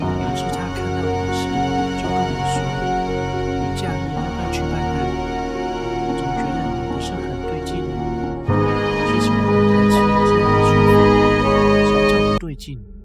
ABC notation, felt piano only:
X:1
M:4/4
L:1/16
Q:1/4=59
K:G#m
V:1 name="Felt piano"
F,, C, C F A F C, C F,, C, C F A F C, C | D,, A,, C F A F A,, C D,, A,, C F A F A,, C | G,,2 D2 G2 d2 D,2 D2 G2 d2 |]